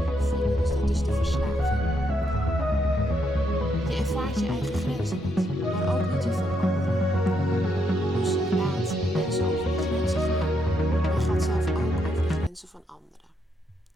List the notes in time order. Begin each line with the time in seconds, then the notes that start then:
Already playing: C#2 C#3 E3 G#3 B3 E4
0.08 C#3 B4
0.20 C#2
0.33 C#2
0.45 G#2
0.58 E2
0.71 C#3
0.83 C#2
0.96 C#2
1.08 G#2 D#3 C#5
1.21 E2
1.34 C#3
1.46 C#2
1.59 C#2 F#5
1.71 G#2
1.84 E2
1.97 C#3
2.09 C#2 E5
2.22 C#2
2.35 G#2
2.47 E2
2.59 C#3 D#5
2.72 C#2
2.85 C#2
2.97 G#2
3.10 E2 C#5
3.23 C#3
3.35 C#2
3.48 C#2
3.60 G#2 B4
3.73 E2
3.86 C#3
3.99 C#2
4.11 C#2
4.24 G#2
4.36 G#3
4.49 B2
4.62 C#3
4.74 E2
4.87 C#3
4.99 G#2
5.11 F#2 F#3 A#3 C#4 F#4
5.24 F#2
5.37 F#3
5.50 C#3
5.62 A#2 D#5
5.75 F#3
5.87 F#2
6.00 F#3
6.13 C#3 C#5
6.19 B4
6.25 A#2 C#5
6.38 F#3
6.50 F#2
6.63 F#3
6.76 C#3
6.88 A#2 C#5
7.01 F#3
7.14 F#2 A#4
7.26 F#3
7.39 C#3
7.52 A#2
7.64 F#3 G#4
7.77 F#2
7.89 F#3
8.02 C#3
8.14 A#2
8.27 F#3
8.40 F#2
8.52 F#3
8.65 C#3
8.77 A#2
8.90 F#3
9.03 F#2
9.15 D#2 D#3 A#4
9.28 A#2
9.41 F#2
9.53 D#3
9.66 D#2 C#5
9.78 D#3
9.91 A#2
10.04 F#2
10.16 D#3 D#5
10.29 D#2
10.41 D#3 A#4
10.54 A#2
10.67 F#2
10.79 D#3
10.91 D#2 C#5
11.04 D#3
11.16 A#2 F#4 G#4
11.29 F#2
11.42 D#3
11.55 D#2
11.67 D#3
11.80 A#2
11.93 F#2
12.05 D#3
12.18 D#2
12.30 D#3
12.43 D#2